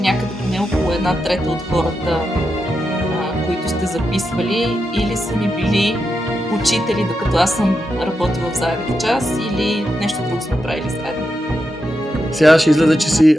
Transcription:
Already playing: D#3 G#3 B3 D#4 B4 D#5, cymbal swell
0.07 B1 B2 G#3 D#5 G#5
0.39 B1 B2 G#4 D#5 G#5
0.72 D#2 D#3 F#3 A#3 D#4 D#5, taiko, impact
1.05 D#2 D#3 A#3, taiko mid
1.38 D#2 D#3 A#3 F#4 F#5
1.70 D#2 D#3, taiko
2.02 D#2 D#3 F#3 D#4 F4 F5
2.35 D#2 D#3 G#4, taiko
2.67 D#2 D#3 A#3 D#4 A#4 D#5, taiko mid
3.00 D#2 D#3 A#3 F#4, taiko mid
3.33 D#2 D#3 D#4 F#4 F#5
3.65 D#2 D#3 D#4
3.98 A#1 A#2 D#3 A#3 D#4 F4 D#5 F5, taiko
4.31 A#1 A#2 F#3 A#3 F4, taiko mid
4.64 A#1 A#2 A#3 F4
4.96 A#1 A#2 A#3 G#4, taiko
5.29 A#1 A#2 D#4 A#4 D#5
5.62 A#1 A#2 A#3, taiko
5.94 A#1 A#2 A#3 F4 A#4 F5, taiko mid
6.27 A#1 A#2 A#3 F4, taiko mid
6.59 A#1 A#2 A#3 A#4 C#5 A#5
6.92 A#1 A#2 A#4
7.24 B1 B2 D#3 F#3 B3 D#4 D#5, taiko
7.57 B1 B2 B3 F#4, taiko mid
7.90 B1 B2 B3 F#4 B4 F#5
8.22 B1 B2 B3 A#4, taiko
8.55 B1 B2 F4 G#4 B4 F5
8.88 B1 B2 B3, taiko
9.21 B1 B2 B3 D#4 F#4 D#5, taiko mid
9.53 B1 B2 B3 F#4 B4, taiko mid
9.86 B1 B2 B3 F#4 D#5 F#5
10.18 B1 B2 F#4 B4
10.50 B1 B2 D#3 G#3 B3 D#4 G#4 D#5, taiko
10.83 B1 B2 B3 D#4 A#4, taiko mid
11.16 B1 B2 B3 D#4
11.48 B1 B2 G#3, taiko
11.81 B1 B2 C#4 G#4 C#5
12.14 B1 B2 G#3, taiko
12.46 B1 B2 B3 D#4 D#5, taiko mid
12.79 B1 B2 B3 D#4, taiko high
13.11 B1 B2 G#3 G#4 B4 G#5, taiko high

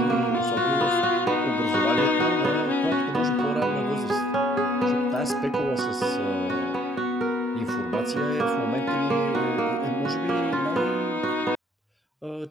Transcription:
Already playing: B2 A#3 B3 F#4
0.10 A#3
0.34 F4
0.57 F#4
0.81 B3
1.03 F#4
1.27 B3 D#4
1.74 F#4
1.98 B3
2.20 F#4
2.45 B3
2.68 C#4
2.91 F#4
3.15 B3
3.39 A#3 F#4
3.62 G#3 B3
4.10 B3 G#4
4.34 C#4
4.57 G#4
4.81 B3
5.30 G#4
5.54 B3
5.78 F#4
6.01 B3 C#4
6.50 F#4
6.74 B3
6.96 B3 F#4
7.21 A#4
7.68 F#4
7.93 A#3 B3
8.16 B3 F#4
8.40 A#3 C#4
8.87 F4
9.10 A#3
9.35 D#4 F#4
9.58 A#3
9.82 C#4
10.05 F#4
10.29 A#3
10.53 F4
10.76 B3 D#4
11.23 F#4
11.47 B3

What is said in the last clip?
и особено в образованието на колкото може по-ранна възраст. Защото тая спекула с а, информация е в момента ни е, е, е може би най-